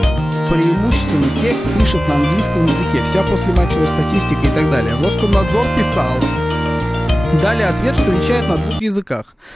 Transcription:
<<
  \new Staff \with { instrumentName = "Clean electric guitar" } { \time 6/8 \key ees \major \tempo 4. = 68 ees''16 c''16 bes'16 c''8 bes'16 c''8 d''16 ees''16 g'8 | c''16 d''8 d''16 ees''8 c''16 bes'16 d''16 d''16 bes'16 f''16 | ees''16 bes'16 d''8 c''8 ees''16 bes'8 d''16 bes'16 d''16 | c''16 d''8 d''16 ees''8 c''16 bes'16 d''16 d''16 bes'16 f''16 |
ees''16 bes'16 d''8 c''8 ees''16 bes'8 d''16 bes'16 d''16 | }
  \new Staff \with { instrumentName = "Trumpet" } { \time 6/8 \key ees \major bes'2 r4 | c''4. bes'4. | g'4. g'4 r8 | c''4. bes'4. |
f'4. g'4 r8 | }
  \new Staff \with { instrumentName = "Clean electric guitar" } { \clef bass \time 6/8 \key ees \major << { r4. d'4 ees'16 f'16 | d'8 f'2 d'8 | d'8 f'2 d'8 | d'8 f'2 d'8 |
d'8 d'2~ d'8 | } \\ { <ees, ees>4 ees4 bes,4 | ees,4 ees4 bes,4 | ees,4 ees4 bes,4 | ees,4 ees4 bes,4 |
ees,4 ees8 ees,8 f,8 g,8 | } >> }
  \new Staff \with { instrumentName = "Fingered electric bass" } { \clef bass \time 6/8 \key ees \major r16 ees4 bes,,16 g,8 ees,8 r16 bes,,16 | ees,16 ees,8. bes,,8. ees,8. bes,,8~ | bes,,16 ees,8. bes,,8. ees,8. bes,,8~ | bes,,16 ees,8. bes,,8. ees,8. bes,,8~ |
bes,,16 ees,8. bes,,8. ees,8. ees,8 | }
  \new DrumStaff \with { instrumentName = "Drums" } \drummode { \time 6/8 <hh bd>8 hh8 hh8 <bd sn>16 sn16 sn16 sn16 sn16 sn16 | <hh bd>8 hh8 hh8 <hh sn>8 hh8 hh8 | <hh bd>8 hh8 hh8 <hh bd sn>8 hh8 hh8 | <hh bd>8 hh8 hh8 <hh sn>8 hh8 hh8 |
<hh bd>8 hh8 hh8 <hh bd sn>8 hh8 hh8 | }
>>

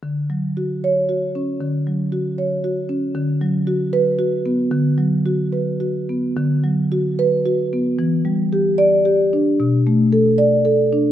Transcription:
\new Staff \with { instrumentName = "Marimba" } { \time 6/8 \key d \major \tempo 4. = 76 << { r4. cis''4 r8 | r2. | r4. b'4 r8 | r2. |
r4. b'4 r8 | r4. d''4 r8 | r4. d''4 r8 | } \\ { d8 fis8 fis'4 fis'8 cis'8 | d8 fis8 fis'8 cis''8 fis'8 cis'8 | d8 fis8 fis'4 fis'8 b8 | d8 fis8 fis'8 b'8 fis'8 b8 |
d8 fis8 fis'4 fis'8 b8 | e8 g8 g'4 g'8 d'8 | b,8 a8 a'4 a'8 d'8 | } >> }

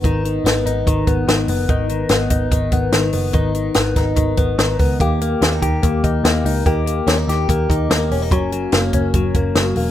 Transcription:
<<
  \new Staff \with { instrumentName = "Clean electric guitar" } { \time 4/4 \key gis \minor \tempo 4 = 145 <dis b dis'>8 dis8 b8 dis'8 dis8 b8 dis8 b8 | <dis dis'>8 dis8 b8 dis'8 dis8 b8 dis8 b8 | <dis dis'>8 dis8 b8 dis'8 dis8 b8 dis8 b8 | <ais g'>8 ais8 cis'16 dis'16 g'8 ais8 dis'8 ais8 dis'8 |
<ais g'>8 ais8 cis'16 dis'16 g'8 ais8 dis'8 ais8 cis'16 dis'16 | <fis cis'>8 fis8 ais8 cis'8 fis8 ais8 fis8 ais8 | }
  \new Staff \with { instrumentName = "Picked electric bass" } { \clef bass \time 4/4 \key gis \minor gis,,4 gis,,8 gis,,8 gis,,8 gis,,8 gis,,8 fis,,8 | gis,,4 gis,,8 gis,,8 gis,,8 gis,,8 gis,,8 fis,,8 | gis,,4 gis,,8 gis,,8 gis,,8 gis,,8 gis,,8 cis,8 | dis,4 dis,8 dis,8 dis,8 dis,8 dis,8 cis,8 |
dis,4 dis,8 dis,8 dis,8 dis,8 dis,8 e,,8 | fis,,4 fis,,8 fis,,8 fis,,8 fis,,8 fis,,8 e,,8 | }
  \new DrumStaff \with { instrumentName = "Drums" } \drummode { \time 4/4 <hh bd>8 hh8 <hh sn>8 hh8 <hh bd>8 <hh bd>8 <hh sn>8 hho8 | <hh bd>8 hh8 <hh sn>8 <hh bd>8 <hh bd>8 <hh bd>8 <hh sn>8 hho8 | <hh bd>8 hh8 <hh sn>8 <hh bd sn>8 <hh bd>8 <hh bd>8 <hh sn>8 <hho bd>8 | <hh bd>8 hh8 <hh sn>8 <hh bd>8 <hh bd>8 <hh bd>8 <hh sn>8 hho8 |
<hh bd>8 hh8 <hh sn>8 <hh sn>8 <hh bd>8 <hh bd>8 <hh sn>8 hho8 | <hh bd>8 hh8 <hh sn>8 <hh bd>8 <hh bd>8 <hh bd>8 <hh sn>8 hho8 | }
>>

